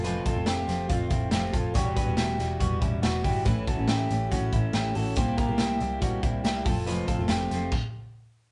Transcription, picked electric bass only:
0.00 0.18 F1 medium
0.36 0.45 F1 medium
0.47 0.64 F1 medium
0.69 0.86 F1 medium
0.90 1.07 F1 medium
1.11 1.28 F1 medium
1.31 1.49 F1 medium
1.54 1.71 F1 medium
1.75 1.93 E1 medium
2.07 2.16 E1 medium
2.18 2.35 E1 medium
2.39 2.57 E1 medium
2.61 2.78 E1 loud
2.82 2.99 E1 medium
3.03 3.21 E1 medium
3.25 3.42 G1 medium
3.46 3.63 A1 medium
3.77 3.86 A1 medium
3.89 4.06 A1 medium
4.11 4.28 A1 medium
4.32 4.49 A1 medium
4.53 4.70 A1 medium
4.74 4.91 A1 medium
4.96 5.13 A1 medium
5.17 5.34 C2 loud
5.49 5.57 C2 medium
5.60 5.77 C2 medium
5.81 5.98 C2 medium
6.02 6.19 C2 medium
6.23 6.40 C2 medium
6.44 6.62 C2 medium
6.66 7.00 F1 medium
7.19 7.28 F1 medium
7.30 7.47 F1 medium
7.51 7.68 F1 medium

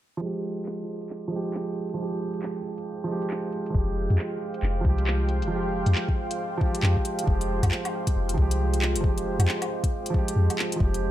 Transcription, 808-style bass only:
3.75 4.08 F1 medium
4.10 4.18 F2 medium
4.63 4.83 F1 medium
4.85 5.44 C2 medium
5.42 5.85 F1 medium
5.86 5.94 F2 medium
6.83 6.96 F2 medium
7.27 7.61 F1 loud
7.63 7.71 F2 medium
8.16 8.36 F1 medium
8.38 8.97 C2 medium
8.95 9.38 F1 medium
9.39 9.47 F2 medium
10.36 10.49 F2 medium
10.80 11.11 F1 medium

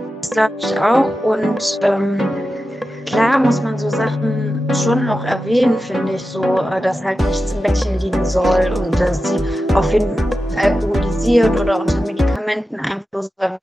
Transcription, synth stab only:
0.00 0.27 E3 medium
0.00 0.27 G3 medium
0.00 0.27 B3 medium
0.00 0.28 D4 loud
0.63 0.78 E3 medium
0.63 0.78 G3 medium
0.63 0.78 B3 medium
0.63 0.78 D4 medium
0.94 1.09 E3 medium
0.94 1.09 G3 medium
0.94 1.09 B3 medium
0.94 1.09 D4 loud
1.43 1.55 E3 medium
1.43 1.55 G3 medium
1.43 1.55 B3 medium
1.43 1.55 D4 medium
2.19 2.77 D3 medium
2.19 2.77 F#3 medium
2.19 2.77 B3 medium
2.19 2.78 C#4 loud
3.13 3.28 D3 medium
3.13 3.28 F#3 medium
3.13 3.28 B3 medium
3.13 3.28 C#4 medium
3.44 3.59 D3 medium
3.44 3.59 F#3 medium
3.44 3.59 B3 medium
3.44 3.59 C#4 loud
3.93 4.05 D3 medium
3.93 4.05 F#3 medium
3.93 4.05 B3 medium
3.93 4.05 C#4 medium
4.69 5.27 D3 medium
4.69 5.27 F#3 medium
4.69 5.27 B3 medium
4.69 5.28 C#4 loud
5.63 5.78 D3 medium
5.63 5.78 F#3 medium
5.63 5.78 B3 medium
5.63 5.78 C#4 medium
5.94 6.09 D3 loud
5.94 6.09 F#3 medium
5.94 6.09 B3 medium
5.94 6.09 C#4 loud
6.43 6.55 D3 medium
6.43 6.55 F#3 medium
6.43 6.55 B3 medium
6.43 6.55 C#4 medium
7.19 7.64 E3 loud
7.19 7.64 G3 medium
7.19 7.64 B3 medium
7.19 7.64 D4 loud
7.68 7.80 E3 medium
7.68 7.80 G3 medium
7.68 7.80 B3 medium
7.68 7.80 D4 medium
8.13 8.28 E3 medium
8.13 8.28 G3 medium
8.13 8.28 B3 medium
8.13 8.28 D4 medium
8.44 8.89 E3 medium
8.44 8.89 G3 medium
8.44 8.89 B3 medium
8.44 8.89 D4 loud
8.93 9.05 E3 medium
8.93 9.05 G3 medium
8.93 9.05 B3 medium
8.93 9.05 D4 medium
9.24 9.36 E3 medium
9.24 9.36 G3 medium
9.24 9.36 B3 medium
9.24 9.36 D4 medium
9.69 10.14 E3 loud
9.69 10.14 G3 medium
9.69 10.14 B3 medium
9.69 10.14 D4 loud
10.18 10.30 E3 medium
10.18 10.30 G3 medium
10.18 10.30 B3 medium
10.18 10.30 D4 medium
10.63 10.78 E3 medium
10.63 10.78 G3 medium
10.63 10.78 B3 medium
10.63 10.78 D4 medium
10.94 11.39 E3 medium
10.94 11.39 G3 medium
10.94 11.39 B3 medium
10.94 11.39 D4 loud
11.43 11.55 E3 medium
11.43 11.55 G3 medium
11.43 11.55 B3 medium
11.43 11.55 D4 medium
11.88 12.03 E3 medium
11.88 12.03 G3 medium
11.88 12.03 B3 medium
11.88 12.03 D4 medium
12.19 12.36 D3 loud
12.19 12.36 F#3 medium
12.19 12.36 B3 medium
12.19 12.36 C#4 loud

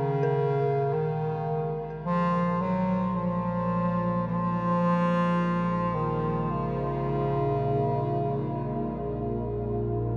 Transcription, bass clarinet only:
0.00 0.95 C#3 medium
0.93 1.78 D#3 medium
2.04 2.62 F3 loud
2.61 3.15 F#3 medium
3.16 4.24 F3 medium
4.27 5.96 F3 loud
5.95 6.52 D#3 medium
6.51 9.90 C#3 medium

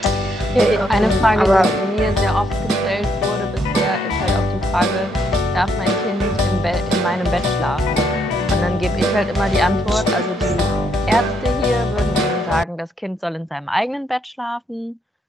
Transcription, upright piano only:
0.04 0.88 G2 medium
0.04 0.28 G4 loud
0.04 0.29 B4 loud
0.04 0.29 D5 loud
0.39 0.52 G4 medium
0.39 0.52 B4 medium
0.39 0.52 E5 medium
0.57 0.81 G4 medium
0.57 0.82 B4 medium
0.57 0.82 D5 medium
0.92 1.05 G4 medium
0.92 1.05 B4 medium
0.92 1.05 D5 medium
1.09 1.33 F#4 loud
1.09 1.34 A4 loud
1.09 1.34 D5 loud
1.45 1.58 F#4 medium
1.45 1.58 A4 medium
1.45 1.59 E5 medium
1.63 1.87 F#4 loud
1.63 1.87 A4 loud
1.63 1.88 D5 loud
1.97 2.10 F#4 medium
1.97 2.11 A4 medium
1.97 2.11 D5 medium
2.16 3.00 G2 medium
2.16 2.40 G4 loud
2.16 2.40 B4 loud
2.16 2.40 D5 loud
2.50 2.63 G4 medium
2.50 2.63 B4 medium
2.50 2.63 E5 medium
2.69 2.93 G4 medium
2.69 2.93 B4 medium
2.69 2.93 E5 medium
3.03 3.16 G4 medium
3.03 3.16 B4 medium
3.03 3.16 E5 medium
3.22 4.05 B2 medium
3.22 3.45 F#4 loud
3.22 3.46 B4 loud
3.22 3.46 D5 loud
3.74 3.90 B5 medium
3.74 3.91 D6 medium
3.92 4.08 B5 medium
4.09 4.27 E5 medium
4.09 4.17 F#5 medium
4.09 4.18 A5 medium
4.19 4.27 D5 medium
4.19 4.44 F#5 medium
4.28 5.11 G2 medium
4.28 4.51 G4 loud
4.28 4.51 B4 loud
4.28 4.52 D5 loud
4.61 4.74 G4 medium
4.61 4.74 B4 medium
4.61 4.75 E5 medium
4.79 5.03 G4 medium
4.79 5.04 B4 medium
4.79 5.04 D5 medium
5.13 5.27 G4 medium
5.13 5.27 B4 medium
5.13 5.27 E5 loud
5.32 5.56 F#4 loud
5.32 5.56 A4 loud
5.32 5.56 D5 loud
5.67 5.80 F#4 medium
5.67 5.80 A4 medium
5.67 5.80 E5 medium
5.85 6.09 F#4 loud
5.85 6.09 A4 loud
5.85 6.09 D5 loud
6.20 6.33 F#4 medium
6.20 6.33 A4 medium
6.20 6.33 D5 medium
6.38 7.22 G2 medium
6.38 6.62 G4 loud
6.38 6.62 B4 loud
6.38 6.62 D5 loud
6.73 6.85 G4 medium
6.73 6.85 B4 medium
6.73 6.86 D5 medium
6.89 7.14 G4 medium
6.89 7.14 B4 medium
6.89 7.14 D5 medium
7.25 7.38 G4 medium
7.25 7.38 B4 medium
7.25 7.38 D5 medium
7.43 8.27 B2 medium
7.43 7.67 F#4 loud
7.43 7.67 B4 loud
7.43 7.67 D5 loud
7.78 7.90 F#4 medium
7.78 7.90 B4 medium
7.78 7.91 E5 medium
7.78 7.87 A5 medium
7.89 7.97 G5 medium
7.97 8.20 F#4 loud
7.97 8.20 B4 loud
7.97 8.12 D5 loud
7.97 8.13 F#5 medium
8.13 8.31 D5 medium
8.32 8.44 F#4 medium
8.32 8.44 B4 medium
8.32 8.44 D5 medium
8.50 9.33 G2 medium
8.50 8.73 G4 loud
8.50 8.73 B4 loud
8.50 8.74 D5 loud
8.84 8.96 G4 medium
8.84 8.96 B4 medium
8.84 8.96 E5 medium
9.02 9.25 G4 medium
9.02 9.25 B4 medium
9.02 9.26 D5 medium
9.35 9.48 G4 medium
9.35 9.49 B4 medium
9.35 9.49 E5 medium
9.54 9.77 F#4 loud
9.54 9.78 A4 loud
9.54 9.78 D5 loud
9.87 10.00 F#4 medium
9.87 10.01 A4 medium
9.87 10.01 B4 medium
10.05 10.29 F#4 loud
10.05 10.30 A4 loud
10.05 10.30 D5 loud
10.40 10.53 F#4 medium
10.40 10.53 A4 medium
10.40 10.54 D5 medium
10.58 11.42 G2 medium
10.58 10.82 G4 loud
10.58 10.82 B4 loud
10.58 10.82 D5 loud
10.93 11.06 G4 medium
10.93 11.06 B4 medium
10.93 11.06 D5 medium
11.10 11.34 G4 medium
11.10 11.34 B4 medium
11.10 11.34 E5 medium
11.44 11.58 G4 medium
11.44 11.58 B4 medium
11.44 11.58 D5 loud
11.62 12.46 B2 medium
11.62 11.86 F#4 loud
11.62 11.87 B4 loud
11.62 11.87 D5 loud
11.96 12.10 F#4 medium
11.96 12.10 B4 medium
11.96 12.10 D5 medium
12.15 12.39 F#4 loud
12.15 12.39 B4 loud
12.15 12.40 D5 loud
12.15 12.48 F#5 medium
12.49 12.62 F#4 medium
12.49 12.63 B4 medium
12.49 12.63 D5 medium
12.49 12.63 A5 medium

